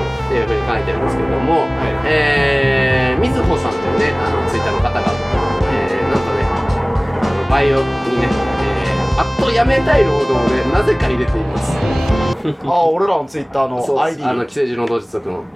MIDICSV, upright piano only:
0, 0, Header, 1, 2, 480
1, 0, Start_track
1, 0, Key_signature, -1, "major"
1, 0, Tempo, 540833
1, 1134, Time_signature, 4, 2, 24, 8
1, 10947, End_track
2, 0, Start_track
2, 0, Title_t, "Upright piano"
2, 0, Program_c, 0, 0
2, 0, Control_c, 0, 64, 127
2, 0, Note_on_c, 0, 48, 67
2, 0, Note_on_c, 0, 60, 81
2, 0, Note_on_c, 0, 64, 69
2, 0, Note_on_c, 0, 67, 71
2, 0, Note_on_c, 0, 72, 83
2, 881, Note_off_c, 0, 60, 0
2, 881, Note_on_c, 0, 60, 60
2, 888, Note_off_c, 0, 64, 0
2, 888, Note_on_c, 0, 64, 58
2, 890, Note_off_c, 0, 48, 0
2, 890, Note_on_c, 0, 48, 50
2, 891, Note_off_c, 0, 67, 0
2, 891, Note_on_c, 0, 67, 53
2, 899, Note_off_c, 0, 72, 0
2, 899, Note_on_c, 0, 72, 67
2, 1075, Note_off_c, 0, 60, 0
2, 1078, Note_off_c, 0, 64, 0
2, 1080, Note_off_c, 0, 67, 0
2, 1084, Note_off_c, 0, 72, 0
2, 1127, Note_on_c, 0, 60, 63
2, 1131, Note_on_c, 0, 64, 58
2, 1135, Note_on_c, 0, 67, 57
2, 1139, Note_on_c, 0, 72, 70
2, 1576, Note_off_c, 0, 48, 0
2, 1879, Note_off_c, 0, 60, 0
2, 1881, Note_off_c, 0, 64, 0
2, 1883, Note_off_c, 0, 67, 0
2, 1885, Note_off_c, 0, 72, 0
2, 2811, Note_on_c, 0, 60, 65
2, 2813, Note_on_c, 0, 64, 63
2, 2819, Note_on_c, 0, 67, 65
2, 2821, Note_on_c, 0, 72, 76
2, 3000, Note_off_c, 0, 60, 0
2, 3001, Note_off_c, 0, 64, 0
2, 3004, Note_off_c, 0, 67, 0
2, 3005, Note_off_c, 0, 72, 0
2, 3043, Note_on_c, 0, 60, 64
2, 3045, Note_on_c, 0, 65, 57
2, 3051, Note_on_c, 0, 69, 57
2, 3057, Note_on_c, 0, 72, 69
2, 3065, Control_c, 0, 64, 0
2, 3213, Control_c, 0, 64, 127
2, 3330, Note_off_c, 0, 60, 0
2, 3331, Note_off_c, 0, 65, 0
2, 3333, Note_off_c, 0, 69, 0
2, 3336, Note_off_c, 0, 72, 0
2, 3405, Note_on_c, 0, 60, 69
2, 3410, Note_on_c, 0, 65, 69
2, 3415, Note_on_c, 0, 69, 64
2, 3418, Note_on_c, 0, 72, 78
2, 4159, Note_off_c, 0, 60, 0
2, 4161, Note_off_c, 0, 65, 0
2, 4163, Note_off_c, 0, 69, 0
2, 4165, Note_off_c, 0, 72, 0
2, 4726, Note_on_c, 0, 60, 59
2, 4730, Note_on_c, 0, 65, 60
2, 4736, Note_on_c, 0, 69, 58
2, 4740, Note_on_c, 0, 72, 70
2, 4917, Note_off_c, 0, 60, 0
2, 4920, Note_off_c, 0, 65, 0
2, 4922, Note_off_c, 0, 69, 0
2, 4924, Note_off_c, 0, 72, 0
2, 4963, Note_on_c, 0, 60, 68
2, 4967, Note_on_c, 0, 65, 61
2, 4972, Note_on_c, 0, 69, 59
2, 4976, Note_on_c, 0, 72, 77
2, 5250, Note_off_c, 0, 60, 0
2, 5252, Note_off_c, 0, 65, 0
2, 5254, Note_off_c, 0, 69, 0
2, 5256, Note_off_c, 0, 72, 0
2, 5323, Note_on_c, 0, 60, 64
2, 5326, Note_on_c, 0, 65, 52
2, 5331, Note_on_c, 0, 69, 55
2, 5338, Note_on_c, 0, 72, 64
2, 6078, Note_off_c, 0, 60, 0
2, 6079, Note_off_c, 0, 65, 0
2, 6082, Note_off_c, 0, 69, 0
2, 6085, Note_off_c, 0, 72, 0
2, 6652, Note_on_c, 0, 60, 73
2, 6653, Note_on_c, 0, 64, 67
2, 6656, Note_on_c, 0, 48, 59
2, 6659, Note_on_c, 0, 67, 66
2, 6664, Note_on_c, 0, 72, 76
2, 6666, Control_c, 0, 64, 0
2, 6804, Control_c, 0, 64, 127
2, 7134, Note_off_c, 0, 60, 0
2, 7134, Note_off_c, 0, 64, 0
2, 7137, Note_off_c, 0, 67, 0
2, 7140, Note_off_c, 0, 72, 0
2, 7249, Note_on_c, 0, 60, 72
2, 7255, Note_on_c, 0, 64, 68
2, 7256, Note_on_c, 0, 67, 71
2, 7263, Note_on_c, 0, 72, 87
2, 7340, Note_off_c, 0, 48, 0
2, 8001, Note_off_c, 0, 60, 0
2, 8004, Note_off_c, 0, 64, 0
2, 8004, Note_off_c, 0, 67, 0
2, 8008, Note_off_c, 0, 72, 0
2, 8569, Note_on_c, 0, 60, 69
2, 8570, Note_on_c, 0, 64, 60
2, 8574, Note_on_c, 0, 48, 60
2, 8576, Note_on_c, 0, 67, 63
2, 8578, Note_on_c, 0, 72, 81
2, 8759, Note_off_c, 0, 60, 0
2, 8760, Note_off_c, 0, 64, 0
2, 8763, Note_off_c, 0, 67, 0
2, 8764, Note_off_c, 0, 72, 0
2, 8807, Note_on_c, 0, 60, 68
2, 8813, Note_on_c, 0, 64, 64
2, 8818, Note_on_c, 0, 67, 66
2, 8819, Note_on_c, 0, 72, 77
2, 9092, Note_off_c, 0, 60, 0
2, 9095, Note_off_c, 0, 64, 0
2, 9097, Note_off_c, 0, 67, 0
2, 9098, Note_off_c, 0, 72, 0
2, 9166, Note_on_c, 0, 60, 71
2, 9173, Note_on_c, 0, 64, 72
2, 9177, Note_on_c, 0, 67, 72
2, 9179, Note_on_c, 0, 74, 86
2, 9259, Note_off_c, 0, 48, 0
2, 9920, Note_off_c, 0, 60, 0
2, 9923, Note_off_c, 0, 64, 0
2, 9925, Note_off_c, 0, 67, 0
2, 9926, Note_off_c, 0, 74, 0
2, 10491, Note_on_c, 0, 60, 80
2, 10497, Note_on_c, 0, 64, 77
2, 10501, Note_on_c, 0, 67, 76
2, 10506, Note_on_c, 0, 72, 88
2, 10680, Note_off_c, 0, 60, 0
2, 10684, Note_off_c, 0, 64, 0
2, 10685, Note_off_c, 0, 67, 0
2, 10688, Note_off_c, 0, 72, 0
2, 10734, Note_on_c, 0, 60, 69
2, 10737, Note_on_c, 0, 65, 67
2, 10741, Note_on_c, 0, 69, 67
2, 10745, Note_on_c, 0, 72, 78
2, 10746, Control_c, 0, 64, 0
2, 10904, Control_c, 0, 64, 127
2, 10947, Note_off_c, 0, 60, 0
2, 10947, Note_off_c, 0, 65, 0
2, 10947, Note_off_c, 0, 69, 0
2, 10947, Note_off_c, 0, 72, 0
2, 10947, End_track
0, 0, End_of_file